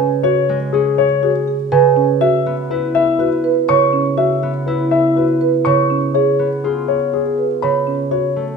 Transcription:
Already playing: harp C#3 G#3 C#4 E4
0.00 marimba C#4
0.23 marimba F#4, grand piano C#5
0.49 harp G#3
0.73 harp C#4, grand piano G#4
0.98 grand piano C#5
1.23 marimba F#4, grand piano G#4
1.48 marimba G#4
1.72 harp C#3, marimba B4, grand piano G#5
1.96 marimba C#4
2.21 marimba F#4, grand piano E5
2.46 harp B3
2.70 harp E4, grand piano B4
2.95 grand piano E5
3.19 marimba F#4, grand piano B4
3.44 marimba B4
3.69 harp C#3, marimba C#5, grand piano C#6
3.93 marimba C#4
4.18 marimba F#4, grand piano E5
4.43 harp B3
4.66 harp E4, grand piano B4
4.91 grand piano E5
5.16 marimba F#4, grand piano B4
5.41 marimba B4
5.65 harp C#3, marimba C#5, grand piano C#6
5.90 marimba C#4
6.14 marimba G#4, grand piano C#5
6.39 harp B3
6.64 harp F4, grand piano G#4
6.88 grand piano C#5
7.13 grand piano G#4, marimba G#4
7.38 marimba B4
7.62 harp C#3, marimba C#5, grand piano B5
7.87 marimba C#4
8.11 marimba F#4, grand piano C#5
8.36 harp A3

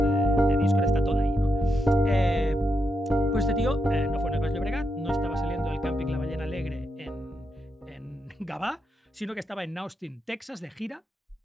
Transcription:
Already playing: fm electric piano G2 D4 G4 A#4 F5
0.25 fm bass G1
0.37 fm bass G1, fm electric piano D4 G4 A#4 F5
0.62 fm bass G2
0.87 fm bass G1
1.12 fm bass G1
1.37 fm bass G1
1.62 fm bass F1
1.87 fm bass G1, fm electric piano G2 D4 G4 A#4 F5
2.11 fm bass G1
2.36 fm bass G1
2.61 fm bass G1
3.10 fm bass G1, fm electric piano D4 G4 A#4 F5
3.35 fm bass G1
3.59 fm bass G1
3.84 fm bass G1, fm electric piano G2 D4 G4 A#4 F5
4.09 fm bass G1
4.34 fm bass G1
4.59 fm bass G1
5.08 fm bass G1, fm electric piano D4 G4 A#4 F5 A#5
5.34 fm bass G1, fm electric piano G5
5.59 fm bass G1, fm electric piano F5
5.83 fm bass C2, fm electric piano C3 C4 G4 A#4 D#5
6.08 fm bass C2
6.33 fm bass C2
6.58 fm bass C2
7.06 fm bass C2, fm electric piano C4 G4 A#4 D#5
7.32 fm bass C2
7.57 fm bass C2
7.81 fm bass C2, fm electric piano C3 C4 G4 A#4 D#5
8.06 fm bass C2
8.31 fm bass C2
8.56 fm bass C2
9.05 fm bass C2, fm electric piano C4 G4 A#4 D#5
9.30 fm bass C2, fm electric piano A#5
9.55 fm bass C2

